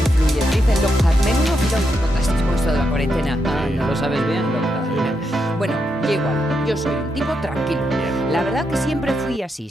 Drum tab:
RD |x-----x-----x-----x-----x-----x-----x-----x-----|------------------------------------------------|------------------------------------------------|------------------------------------------------|
HH |x--x--o--x--x-----o--x--x-----o--x--x--x--o--x--|------------------------------------------------|------------------------------------------------|------------------------------------------------|
CP |------------x--------------x--------x-----------|------------------------------------------------|------------------------------------------------|------------------------------------------------|
SD |------------------------------------o---o---o---|------------------------------------------------|------------------------------------------------|------------------------------------------------|
BD |o-----------o-----------o-----------------------|------------------------------------------------|------------------------------------------------|------------------------------------------------|

RD |------------------------------------------------|
HH |------------------------------------------------|
CP |------------------------------------------------|
SD |------------------------------------------------|
BD |------------------------------------------------|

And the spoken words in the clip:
influye. Dice Lockhart, menudo filón que encontrasteis con esto de la cuarentena. Ah, Sí, no sí, lo sabes bien, Lockhart. bueno, yo igual. Yo soy un tipo tranquilo. Bien. La verdad que siempre fui así.